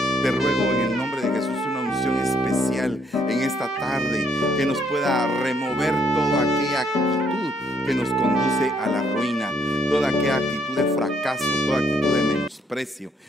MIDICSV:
0, 0, Header, 1, 5, 480
1, 0, Start_track
1, 0, Tempo, 637620
1, 1409, Time_signature, 3, 2, 24, 8
1, 5244, Tempo, 631579
1, 9433, End_track
2, 0, Start_track
2, 0, Title_t, "Muted trumpet"
2, 0, Program_c, 0, 59
2, 0, Note_on_c, 0, 74, 105
2, 286, Note_off_c, 0, 74, 0
2, 299, Note_on_c, 0, 72, 98
2, 647, Note_off_c, 0, 72, 0
2, 666, Note_on_c, 0, 70, 84
2, 899, Note_off_c, 0, 70, 0
2, 907, Note_on_c, 0, 69, 69
2, 972, Note_on_c, 0, 70, 59
2, 984, Note_off_c, 0, 69, 0
2, 1044, Note_on_c, 0, 69, 61
2, 1056, Note_off_c, 0, 70, 0
2, 1114, Note_on_c, 0, 70, 64
2, 1125, Note_off_c, 0, 69, 0
2, 1162, Note_on_c, 0, 69, 81
2, 1173, Note_off_c, 0, 70, 0
2, 1395, Note_on_c, 0, 67, 81
2, 1407, Note_off_c, 0, 69, 0
2, 2148, Note_off_c, 0, 67, 0
2, 2368, Note_on_c, 0, 67, 85
2, 2837, Note_on_c, 0, 75, 108
2, 2848, Note_off_c, 0, 67, 0
2, 3198, Note_on_c, 0, 74, 104
2, 3209, Note_off_c, 0, 75, 0
2, 3552, Note_off_c, 0, 74, 0
2, 3557, Note_on_c, 0, 72, 76
2, 3786, Note_off_c, 0, 72, 0
2, 3796, Note_on_c, 0, 70, 87
2, 4261, Note_on_c, 0, 69, 105
2, 4272, Note_off_c, 0, 70, 0
2, 5426, Note_on_c, 0, 72, 63
2, 5438, Note_off_c, 0, 69, 0
2, 5466, Note_on_c, 0, 70, 89
2, 5478, Note_off_c, 0, 72, 0
2, 5934, Note_on_c, 0, 72, 85
2, 5945, Note_off_c, 0, 70, 0
2, 6047, Note_on_c, 0, 69, 75
2, 6059, Note_off_c, 0, 72, 0
2, 6286, Note_off_c, 0, 69, 0
2, 6291, Note_on_c, 0, 67, 93
2, 6531, Note_off_c, 0, 67, 0
2, 6535, Note_on_c, 0, 67, 63
2, 6666, Note_on_c, 0, 70, 66
2, 6678, Note_off_c, 0, 67, 0
2, 6778, Note_on_c, 0, 72, 80
2, 6789, Note_off_c, 0, 70, 0
2, 6901, Note_off_c, 0, 72, 0
2, 6905, Note_on_c, 0, 74, 85
2, 6988, Note_on_c, 0, 75, 61
2, 6999, Note_off_c, 0, 74, 0
2, 7027, Note_on_c, 0, 74, 91
2, 7039, Note_off_c, 0, 75, 0
2, 8243, Note_off_c, 0, 74, 0
2, 8372, Note_on_c, 0, 75, 88
2, 8592, Note_off_c, 0, 75, 0
2, 8619, Note_on_c, 0, 74, 113
2, 8850, Note_on_c, 0, 75, 94
2, 8861, Note_off_c, 0, 74, 0
2, 9077, Note_off_c, 0, 75, 0
2, 9082, Note_on_c, 0, 74, 110
2, 9305, Note_off_c, 0, 74, 0
2, 9331, Note_on_c, 0, 72, 79
2, 9433, Note_off_c, 0, 72, 0
2, 9433, End_track
3, 0, Start_track
3, 0, Title_t, "Accordion"
3, 0, Program_c, 1, 21
3, 0, Note_on_c, 1, 74, 97
3, 300, Note_off_c, 1, 74, 0
3, 326, Note_on_c, 1, 72, 90
3, 692, Note_on_c, 1, 70, 71
3, 698, Note_off_c, 1, 72, 0
3, 914, Note_off_c, 1, 70, 0
3, 1184, Note_on_c, 1, 69, 76
3, 1351, Note_off_c, 1, 69, 0
3, 1362, Note_on_c, 1, 69, 62
3, 1409, Note_on_c, 1, 67, 77
3, 1413, Note_off_c, 1, 69, 0
3, 1927, Note_on_c, 1, 69, 63
3, 1929, Note_off_c, 1, 67, 0
3, 2144, Note_off_c, 1, 69, 0
3, 2382, Note_on_c, 1, 67, 81
3, 2860, Note_on_c, 1, 75, 83
3, 2871, Note_off_c, 1, 67, 0
3, 3154, Note_off_c, 1, 75, 0
3, 3165, Note_on_c, 1, 75, 57
3, 3213, Note_on_c, 1, 74, 80
3, 3216, Note_off_c, 1, 75, 0
3, 3578, Note_on_c, 1, 72, 78
3, 3582, Note_off_c, 1, 74, 0
3, 3820, Note_off_c, 1, 72, 0
3, 3825, Note_on_c, 1, 70, 84
3, 4299, Note_on_c, 1, 69, 68
3, 4310, Note_off_c, 1, 70, 0
3, 4351, Note_off_c, 1, 69, 0
3, 4351, Note_on_c, 1, 67, 60
3, 4403, Note_off_c, 1, 67, 0
3, 4405, Note_on_c, 1, 69, 94
3, 5488, Note_on_c, 1, 70, 72
3, 5520, Note_off_c, 1, 69, 0
3, 6029, Note_off_c, 1, 70, 0
3, 6040, Note_on_c, 1, 70, 60
3, 6091, Note_off_c, 1, 70, 0
3, 6103, Note_on_c, 1, 69, 88
3, 6580, Note_on_c, 1, 67, 61
3, 6590, Note_off_c, 1, 69, 0
3, 6686, Note_off_c, 1, 67, 0
3, 6691, Note_on_c, 1, 70, 75
3, 6813, Note_off_c, 1, 70, 0
3, 6815, Note_on_c, 1, 72, 78
3, 6931, Note_on_c, 1, 74, 83
3, 6935, Note_off_c, 1, 72, 0
3, 7045, Note_off_c, 1, 74, 0
3, 7063, Note_on_c, 1, 74, 78
3, 8348, Note_off_c, 1, 74, 0
3, 8376, Note_on_c, 1, 75, 84
3, 8617, Note_on_c, 1, 74, 84
3, 8618, Note_off_c, 1, 75, 0
3, 8841, Note_on_c, 1, 75, 87
3, 8858, Note_off_c, 1, 74, 0
3, 9082, Note_on_c, 1, 74, 78
3, 9089, Note_off_c, 1, 75, 0
3, 9433, Note_off_c, 1, 74, 0
3, 9433, End_track
4, 0, Start_track
4, 0, Title_t, "Upright piano"
4, 0, Program_c, 2, 0
4, 442, Note_on_c, 2, 55, 57
4, 447, Note_on_c, 2, 60, 49
4, 450, Note_on_c, 2, 63, 61
4, 685, Note_off_c, 2, 55, 0
4, 687, Note_off_c, 2, 60, 0
4, 689, Note_off_c, 2, 63, 0
4, 919, Note_on_c, 2, 55, 64
4, 922, Note_on_c, 2, 60, 52
4, 923, Note_on_c, 2, 63, 64
4, 1164, Note_off_c, 2, 55, 0
4, 1165, Note_off_c, 2, 60, 0
4, 1166, Note_off_c, 2, 63, 0
4, 1885, Note_on_c, 2, 60, 49
4, 1888, Note_on_c, 2, 55, 47
4, 1894, Note_on_c, 2, 63, 59
4, 2128, Note_off_c, 2, 60, 0
4, 2129, Note_off_c, 2, 55, 0
4, 2132, Note_off_c, 2, 63, 0
4, 2358, Note_on_c, 2, 55, 65
4, 2359, Note_on_c, 2, 60, 55
4, 2366, Note_on_c, 2, 63, 71
4, 2604, Note_off_c, 2, 55, 0
4, 2605, Note_off_c, 2, 60, 0
4, 2608, Note_off_c, 2, 63, 0
4, 3321, Note_on_c, 2, 54, 55
4, 3327, Note_on_c, 2, 57, 50
4, 3328, Note_on_c, 2, 62, 59
4, 3565, Note_off_c, 2, 54, 0
4, 3568, Note_off_c, 2, 57, 0
4, 3569, Note_off_c, 2, 62, 0
4, 3799, Note_on_c, 2, 54, 60
4, 3802, Note_on_c, 2, 62, 59
4, 4044, Note_off_c, 2, 54, 0
4, 4045, Note_off_c, 2, 62, 0
4, 4752, Note_on_c, 2, 54, 56
4, 4755, Note_on_c, 2, 57, 50
4, 4758, Note_on_c, 2, 62, 67
4, 4998, Note_off_c, 2, 54, 0
4, 4999, Note_off_c, 2, 57, 0
4, 5001, Note_off_c, 2, 62, 0
4, 5228, Note_on_c, 2, 54, 77
4, 5230, Note_on_c, 2, 57, 63
4, 5232, Note_on_c, 2, 60, 76
4, 5477, Note_off_c, 2, 54, 0
4, 5478, Note_off_c, 2, 57, 0
4, 5479, Note_off_c, 2, 60, 0
4, 6204, Note_on_c, 2, 55, 53
4, 6207, Note_on_c, 2, 60, 50
4, 6210, Note_on_c, 2, 63, 55
4, 6446, Note_off_c, 2, 55, 0
4, 6447, Note_off_c, 2, 60, 0
4, 6449, Note_off_c, 2, 63, 0
4, 6677, Note_on_c, 2, 55, 59
4, 6679, Note_on_c, 2, 60, 59
4, 6686, Note_on_c, 2, 63, 67
4, 6923, Note_off_c, 2, 55, 0
4, 6924, Note_off_c, 2, 60, 0
4, 6927, Note_off_c, 2, 63, 0
4, 7645, Note_on_c, 2, 54, 60
4, 7651, Note_on_c, 2, 57, 53
4, 7653, Note_on_c, 2, 62, 68
4, 7886, Note_off_c, 2, 54, 0
4, 7889, Note_off_c, 2, 57, 0
4, 7890, Note_off_c, 2, 62, 0
4, 8134, Note_on_c, 2, 54, 66
4, 8134, Note_on_c, 2, 57, 73
4, 8137, Note_on_c, 2, 62, 81
4, 8370, Note_off_c, 2, 54, 0
4, 8370, Note_off_c, 2, 57, 0
4, 8371, Note_off_c, 2, 62, 0
4, 9095, Note_on_c, 2, 54, 62
4, 9098, Note_on_c, 2, 57, 56
4, 9098, Note_on_c, 2, 62, 65
4, 9329, Note_off_c, 2, 54, 0
4, 9330, Note_off_c, 2, 57, 0
4, 9330, Note_off_c, 2, 62, 0
4, 9433, End_track
5, 0, Start_track
5, 0, Title_t, "Tuba"
5, 0, Program_c, 3, 58
5, 0, Note_on_c, 3, 36, 100
5, 833, Note_off_c, 3, 36, 0
5, 1409, Note_on_c, 3, 36, 96
5, 2274, Note_off_c, 3, 36, 0
5, 2853, Note_on_c, 3, 38, 81
5, 3715, Note_off_c, 3, 38, 0
5, 4286, Note_on_c, 3, 38, 94
5, 5147, Note_off_c, 3, 38, 0
5, 5728, Note_on_c, 3, 36, 81
5, 6593, Note_off_c, 3, 36, 0
5, 7173, Note_on_c, 3, 38, 89
5, 8034, Note_off_c, 3, 38, 0
5, 8612, Note_on_c, 3, 38, 95
5, 9433, Note_off_c, 3, 38, 0
5, 9433, End_track
0, 0, End_of_file